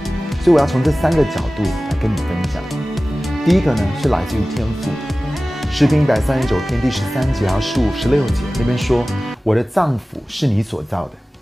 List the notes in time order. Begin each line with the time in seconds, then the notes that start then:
Already playing: G3 E4 G4 B4 A5
0.05 E1 E3 G3 B3 E4, closed hi-hat
0.32 E1 E3 G3 B3 E4, kick, snare, closed hi-hat
0.58 E2 E3 G3 B3 E4, closed hi-hat
0.85 E1 E3 G3 B3 C#4 E4, kick, closed hi-hat
0.98 E2
1.11 E1 E3 G3 B3 E4, closed hi-hat
1.38 G1 E3 G3 B3 E4, kick, snare, closed hi-hat
1.64 F#1 E3 G3 B3 C#4 E4, open hi-hat
1.91 D2 D3 F#3 A3 D4 F#4 A4 F#5, kick, closed hi-hat
2.17 D2 D3 F#3 A3 B3 D4, closed hi-hat
2.44 D2 D3 F#3 A3 C#4, kick, snare, closed hi-hat
2.71 D3 F#3 A3 D4, closed hi-hat
2.97 D2 D3 F#3 A3 D4, kick, closed hi-hat
3.11 D3
3.24 D2 D3 F#3 A3 D4, closed hi-hat
3.50 F#2 D3 F#3 A3 D4, kick, snare, closed hi-hat
3.77 E2 D3 F#3 A3 C#4 D4, closed hi-hat
4.03 D2 D3 F#3 A3 B3 D4 E5, kick, closed hi-hat
4.30 D2 D3 F#3 A3 D4, closed hi-hat
4.56 D2 D3 F#3 A3 D4, kick, snare, closed hi-hat
4.83 D3 F#3 A3 C#4 D4, closed hi-hat
5.10 D2 D3 F#3 A3 D4, kick, closed hi-hat
5.23 D3
5.36 D2 D3 F#3 A3 D4 F#4, closed hi-hat
5.63 F#2 D3 F#3 A3 D4, kick, snare, closed hi-hat
5.89 E2 D3 F#3 A3 B3 D4, closed hi-hat
6.16 G1 D3 G3 B3 C#4 D4 G4 B4 G5, kick, closed hi-hat
6.42 G1 D3 G3 B3 D4 G4, closed hi-hat
6.69 G1 D3 G3 B3 D4, kick, snare, closed hi-hat
6.95 G2 D3 G3 B3 D4, closed hi-hat
7.22 G1 D3 G3 B3 C#4 E4, kick, closed hi-hat
7.36 G2
7.42 F#4
7.48 G1 D3 G3 B3 D4 E4, closed hi-hat
7.75 B1 D3 G3 B3 D4, kick, snare, closed hi-hat
8.01 A1 D3 G3 B3 E4, closed hi-hat
8.28 G1 D3 G3 B3 D4, kick, closed hi-hat
8.55 G1 D3 G3 B3 D4, closed hi-hat
8.81 G1 D3 G3 B3 D4, kick, snare, closed hi-hat
9.08 G2 D3 G3 B3 D4, closed hi-hat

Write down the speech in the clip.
所以我要从这三个角度来跟你分享。第一个呢是来自于天赋，诗篇一百三十九篇第十三节啊十五十六节那边说：“我的脏腑是你所造的，